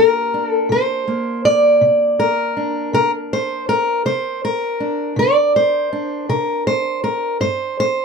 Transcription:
0, 0, Header, 1, 2, 480
1, 0, Start_track
1, 0, Tempo, 746269
1, 1887, Time_signature, 12, 3, 24, 8
1, 5171, End_track
2, 0, Start_track
2, 0, Title_t, "Steel-string acoustic guitar"
2, 0, Program_c, 0, 25
2, 0, Note_on_c, 0, 48, 70
2, 0, Note_on_c, 0, 58, 51
2, 0, Note_on_c, 0, 62, 50
2, 0, Note_on_c, 0, 70, 104
2, 161, Note_off_c, 0, 48, 0
2, 216, Note_off_c, 0, 62, 0
2, 218, Note_on_c, 0, 62, 45
2, 310, Note_off_c, 0, 70, 0
2, 310, Note_on_c, 0, 69, 104
2, 445, Note_on_c, 0, 48, 68
2, 455, Note_off_c, 0, 69, 0
2, 463, Note_on_c, 0, 72, 100
2, 689, Note_off_c, 0, 58, 0
2, 692, Note_on_c, 0, 58, 42
2, 878, Note_off_c, 0, 48, 0
2, 931, Note_off_c, 0, 72, 0
2, 934, Note_on_c, 0, 74, 99
2, 1166, Note_on_c, 0, 48, 74
2, 1410, Note_off_c, 0, 74, 0
2, 1412, Note_on_c, 0, 70, 94
2, 1598, Note_off_c, 0, 48, 0
2, 1649, Note_off_c, 0, 62, 0
2, 1651, Note_on_c, 0, 62, 46
2, 1886, Note_off_c, 0, 70, 0
2, 1886, Note_on_c, 0, 48, 75
2, 1894, Note_on_c, 0, 70, 107
2, 1997, Note_off_c, 0, 70, 0
2, 2142, Note_on_c, 0, 72, 110
2, 2318, Note_off_c, 0, 48, 0
2, 2370, Note_off_c, 0, 72, 0
2, 2373, Note_on_c, 0, 70, 100
2, 2608, Note_off_c, 0, 70, 0
2, 2608, Note_on_c, 0, 48, 65
2, 2610, Note_on_c, 0, 72, 97
2, 2849, Note_off_c, 0, 72, 0
2, 2860, Note_on_c, 0, 70, 97
2, 3039, Note_off_c, 0, 48, 0
2, 3087, Note_off_c, 0, 62, 0
2, 3089, Note_on_c, 0, 62, 46
2, 3320, Note_on_c, 0, 48, 75
2, 3334, Note_off_c, 0, 70, 0
2, 3339, Note_on_c, 0, 74, 103
2, 3573, Note_off_c, 0, 74, 0
2, 3577, Note_on_c, 0, 72, 100
2, 3756, Note_off_c, 0, 48, 0
2, 3809, Note_off_c, 0, 62, 0
2, 3811, Note_on_c, 0, 62, 47
2, 4046, Note_off_c, 0, 72, 0
2, 4047, Note_on_c, 0, 48, 78
2, 4049, Note_on_c, 0, 70, 90
2, 4288, Note_off_c, 0, 70, 0
2, 4290, Note_on_c, 0, 72, 100
2, 4481, Note_off_c, 0, 48, 0
2, 4524, Note_off_c, 0, 72, 0
2, 4526, Note_on_c, 0, 70, 84
2, 4763, Note_off_c, 0, 70, 0
2, 4763, Note_on_c, 0, 43, 71
2, 4765, Note_on_c, 0, 72, 99
2, 4783, Note_off_c, 0, 58, 0
2, 5007, Note_off_c, 0, 72, 0
2, 5017, Note_on_c, 0, 72, 108
2, 5171, Note_off_c, 0, 43, 0
2, 5171, Note_off_c, 0, 62, 0
2, 5171, Note_off_c, 0, 72, 0
2, 5171, End_track
0, 0, End_of_file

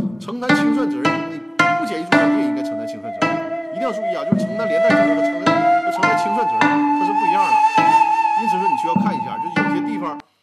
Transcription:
0, 0, Header, 1, 4, 480
1, 0, Start_track
1, 0, Tempo, 1094891
1, 934, Time_signature, 4, 2, 24, 8
1, 1899, Tempo, 1151631
1, 3339, Tempo, 1178782
1, 3819, Tempo, 1244813
1, 4296, End_track
2, 0, Start_track
2, 0, Title_t, "Shakuhachi"
2, 0, Program_c, 0, 77
2, 932, Note_on_c, 0, 76, 77
2, 1881, Note_off_c, 0, 76, 0
2, 1902, Note_on_c, 0, 76, 84
2, 2373, Note_on_c, 0, 77, 75
2, 2379, Note_off_c, 0, 76, 0
2, 2578, Note_on_c, 0, 82, 58
2, 2584, Note_off_c, 0, 77, 0
2, 2614, Note_on_c, 0, 81, 94
2, 2620, Note_off_c, 0, 82, 0
2, 4296, Note_off_c, 0, 81, 0
2, 4296, End_track
3, 0, Start_track
3, 0, Title_t, "Koto"
3, 0, Program_c, 1, 107
3, 0, Note_on_c, 1, 62, 67
3, 0, Note_on_c, 1, 64, 68
3, 48, Note_off_c, 1, 62, 0
3, 216, Note_on_c, 1, 62, 70
3, 458, Note_off_c, 1, 64, 0
3, 459, Note_on_c, 1, 64, 64
3, 698, Note_on_c, 1, 65, 75
3, 725, Note_off_c, 1, 64, 0
3, 928, Note_off_c, 1, 62, 0
3, 930, Note_on_c, 1, 62, 81
3, 1410, Note_on_c, 1, 64, 66
3, 1436, Note_off_c, 1, 65, 0
3, 1989, Note_off_c, 1, 62, 0
3, 2136, Note_on_c, 1, 62, 56
3, 2369, Note_off_c, 1, 64, 0
3, 2371, Note_on_c, 1, 64, 66
3, 2606, Note_on_c, 1, 65, 57
3, 2631, Note_off_c, 1, 64, 0
3, 2849, Note_off_c, 1, 62, 0
3, 2851, Note_on_c, 1, 62, 62
3, 3334, Note_on_c, 1, 64, 60
3, 3359, Note_off_c, 1, 65, 0
3, 3848, Note_off_c, 1, 62, 0
3, 4049, Note_on_c, 1, 62, 47
3, 4233, Note_off_c, 1, 64, 0
3, 4296, Note_off_c, 1, 62, 0
3, 4296, End_track
4, 0, Start_track
4, 0, Title_t, "Taiko and cinematic ensemble drums"
4, 219, Note_on_c, 9, 48, 29
4, 263, Note_off_c, 9, 48, 0
4, 931, Note_on_c, 9, 37, 52
4, 975, Note_off_c, 9, 37, 0
4, 1894, Note_on_c, 9, 48, 51
4, 1936, Note_off_c, 9, 48, 0
4, 2133, Note_on_c, 9, 48, 33
4, 2175, Note_off_c, 9, 48, 0
4, 2850, Note_on_c, 9, 37, 63
4, 2892, Note_off_c, 9, 37, 0
4, 3815, Note_on_c, 9, 48, 53
4, 3854, Note_off_c, 9, 48, 0
4, 4052, Note_on_c, 9, 48, 35
4, 4091, Note_off_c, 9, 48, 0
4, 4296, End_track
0, 0, End_of_file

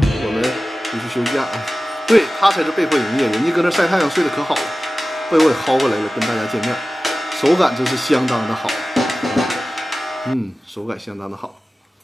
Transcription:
0, 0, Header, 1, 2, 480
1, 0, Start_track
1, 0, Tempo, 412088
1, 36, Time_signature, 4, 2, 24, 8
1, 12039, End_track
2, 0, Start_track
2, 0, Title_t, "Drums"
2, 29, Note_on_c, 9, 36, 69
2, 34, Note_on_c, 9, 49, 70
2, 145, Note_off_c, 9, 36, 0
2, 151, Note_off_c, 9, 49, 0
2, 507, Note_on_c, 9, 44, 65
2, 507, Note_on_c, 9, 51, 75
2, 624, Note_off_c, 9, 44, 0
2, 624, Note_off_c, 9, 51, 0
2, 986, Note_on_c, 9, 51, 60
2, 1102, Note_off_c, 9, 51, 0
2, 1466, Note_on_c, 9, 44, 56
2, 1466, Note_on_c, 9, 51, 72
2, 1582, Note_off_c, 9, 44, 0
2, 1582, Note_off_c, 9, 51, 0
2, 1783, Note_on_c, 9, 51, 43
2, 1900, Note_off_c, 9, 51, 0
2, 1950, Note_on_c, 9, 51, 58
2, 2067, Note_off_c, 9, 51, 0
2, 2424, Note_on_c, 9, 44, 64
2, 2424, Note_on_c, 9, 51, 69
2, 2541, Note_off_c, 9, 44, 0
2, 2541, Note_off_c, 9, 51, 0
2, 2917, Note_on_c, 9, 51, 59
2, 3033, Note_off_c, 9, 51, 0
2, 3395, Note_on_c, 9, 44, 51
2, 3395, Note_on_c, 9, 51, 71
2, 3511, Note_off_c, 9, 44, 0
2, 3511, Note_off_c, 9, 51, 0
2, 3712, Note_on_c, 9, 51, 44
2, 3828, Note_off_c, 9, 51, 0
2, 3882, Note_on_c, 9, 51, 54
2, 3998, Note_off_c, 9, 51, 0
2, 4353, Note_on_c, 9, 44, 62
2, 4353, Note_on_c, 9, 51, 68
2, 4469, Note_off_c, 9, 44, 0
2, 4469, Note_off_c, 9, 51, 0
2, 4662, Note_on_c, 9, 51, 49
2, 4778, Note_off_c, 9, 51, 0
2, 4836, Note_on_c, 9, 51, 65
2, 4952, Note_off_c, 9, 51, 0
2, 5311, Note_on_c, 9, 44, 60
2, 5311, Note_on_c, 9, 51, 73
2, 5428, Note_off_c, 9, 44, 0
2, 5428, Note_off_c, 9, 51, 0
2, 5627, Note_on_c, 9, 51, 43
2, 5744, Note_off_c, 9, 51, 0
2, 5801, Note_on_c, 9, 51, 63
2, 5918, Note_off_c, 9, 51, 0
2, 6283, Note_on_c, 9, 44, 59
2, 6283, Note_on_c, 9, 51, 79
2, 6400, Note_off_c, 9, 44, 0
2, 6400, Note_off_c, 9, 51, 0
2, 6596, Note_on_c, 9, 51, 45
2, 6713, Note_off_c, 9, 51, 0
2, 6752, Note_on_c, 9, 51, 62
2, 6868, Note_off_c, 9, 51, 0
2, 7238, Note_on_c, 9, 44, 56
2, 7238, Note_on_c, 9, 51, 68
2, 7354, Note_off_c, 9, 44, 0
2, 7354, Note_off_c, 9, 51, 0
2, 7723, Note_on_c, 9, 51, 64
2, 7840, Note_off_c, 9, 51, 0
2, 8207, Note_on_c, 9, 44, 61
2, 8207, Note_on_c, 9, 51, 76
2, 8324, Note_off_c, 9, 44, 0
2, 8324, Note_off_c, 9, 51, 0
2, 8521, Note_on_c, 9, 51, 48
2, 8638, Note_off_c, 9, 51, 0
2, 8685, Note_on_c, 9, 51, 59
2, 8801, Note_off_c, 9, 51, 0
2, 9155, Note_on_c, 9, 44, 63
2, 9155, Note_on_c, 9, 51, 69
2, 9272, Note_off_c, 9, 44, 0
2, 9272, Note_off_c, 9, 51, 0
2, 9478, Note_on_c, 9, 51, 41
2, 9594, Note_off_c, 9, 51, 0
2, 9645, Note_on_c, 9, 51, 62
2, 9761, Note_off_c, 9, 51, 0
2, 10116, Note_on_c, 9, 44, 60
2, 10116, Note_on_c, 9, 51, 77
2, 10233, Note_off_c, 9, 44, 0
2, 10233, Note_off_c, 9, 51, 0
2, 10438, Note_on_c, 9, 38, 42
2, 10438, Note_on_c, 9, 51, 49
2, 10555, Note_off_c, 9, 38, 0
2, 10555, Note_off_c, 9, 51, 0
2, 10594, Note_on_c, 9, 51, 64
2, 10711, Note_off_c, 9, 51, 0
2, 10748, Note_on_c, 9, 38, 29
2, 10865, Note_off_c, 9, 38, 0
2, 10904, Note_on_c, 9, 38, 43
2, 11020, Note_off_c, 9, 38, 0
2, 11064, Note_on_c, 9, 44, 62
2, 11064, Note_on_c, 9, 51, 67
2, 11181, Note_off_c, 9, 44, 0
2, 11181, Note_off_c, 9, 51, 0
2, 11385, Note_on_c, 9, 51, 46
2, 11502, Note_off_c, 9, 51, 0
2, 11556, Note_on_c, 9, 51, 63
2, 11672, Note_off_c, 9, 51, 0
2, 12039, End_track
0, 0, End_of_file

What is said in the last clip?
我们就去休假啊。对他才是被迫营业，人家搁那晒太阳睡得可好了，被我给薅过来了，跟大家见面，手感真是相当的好啊！哎呀，嗯，手感相当的好。